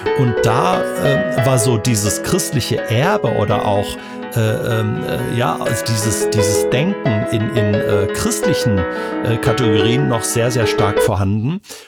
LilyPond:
\new Staff \with { instrumentName = "Nylon-string guitar" } { \time 4/4 \key e \major \tempo 4 = 87 << { a'8 b'8 cis''8 dis''8 e''4 cis''4 | cis''4 b'2~ b'8 r8 | cis''4 b'4 e''8. dis''16 cis''4 | b'4. a'8 fis'4~ fis'16 gis'16 a'16 b'16 | } \\ { \tuplet 3/2 { b,8 fis'8 fis8 b8 fis8 b8 e8 gis'8 gis8 e'8 gis8 e'8 } | \tuplet 3/2 { b,8 gis'8 gis8 b8 gis8 b8 b,8 fis'8 fis8 b8 fis8 b8 } | e16 e'16 gis16 gis'16 e'16 gis'16 gis16 e'16 gis16 e'16 gis16 gis'16 e'16 gis'16 gis16 e'16 | b,16 dis'16 fis16 a16 dis'16 a16 fis16 dis'16 fis16 dis'16 fis16 a16 dis'16 a16 fis16 dis'16 | } >> }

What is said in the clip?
Und da äh, war so dieses christliche Erbe oder auch äh, ähm, äh, ja also dieses dieses Denken in in äh, christlichen äh, Kategorien noch sehr sehr stark vorhanden.